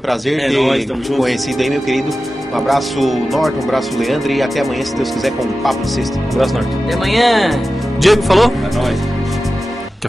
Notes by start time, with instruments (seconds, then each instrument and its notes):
1.02 string section D#3 G#3 F4 G5, tine electric piano C4 D#4 G4 G#4, cabasa
1.21 cabasa
1.50 tine electric piano C4 D#4 G4 G#4, cabasa
1.64 cabasa
1.81 cabasa
1.93 tine electric piano C4 D#4 G4 G#4
2.11 cabasa
2.24 cabasa
2.41 cabasa
2.53 tine electric piano C4 D#4 G4 G#4
2.72 cabasa
2.84 cabasa
2.99 tine electric piano C4 D#4 G4 G#4, cabasa
3.31 cabasa
3.43 tine electric piano A#3 D#4 F4 G#4, string section A#3 C#4, cabasa
3.61 cabasa
3.90 tine electric piano A#3 D#4 F4 G#4, cabasa
4.04 cabasa
4.21 cabasa
4.33 tine electric piano A#3 D#4 F4 G#4
4.51 cabasa
4.64 cabasa
4.81 cabasa
4.93 tine electric piano A#3 D#4 F4 A#4
5.11 cabasa
5.24 cabasa
5.39 tine electric piano A#3 D#4 F4 G#4, cabasa
5.71 cabasa
5.82 fretless electric bass C2, tine electric piano A#3 C#4 E4 G#4, string section E4, cabasa
6.02 cabasa
6.14 fretless electric bass G1
6.30 fretless electric bass C2, tine electric piano A#3 C#4 E4 G#4, cabasa
6.44 cabasa
6.61 cabasa
6.72 tine electric piano A#3 C#4 E4 G#4
6.91 cabasa
7.04 fretless electric bass C2, cabasa
7.22 cabasa
7.32 tine electric piano A#3 C#4 E4
7.36 tine electric piano A#4
7.51 fretless electric bass C2, cabasa
7.64 cabasa
7.79 tine electric piano A#3 C#4 E4 G#4, cabasa
8.12 cabasa
8.23 fretless electric bass G1, string section G3 A#3 F4, tine electric piano A#3 C#4 F4 G4, cabasa
8.42 cabasa
8.55 fretless electric bass C#2
8.71 fretless electric bass G1, tine electric piano A#3 C#4 F4 G4, cabasa
8.84 cabasa
9.02 cabasa
9.14 tine electric piano A#3 C#4 F4 G4
9.32 cabasa
9.44 fretless electric bass G1, cabasa
9.62 cabasa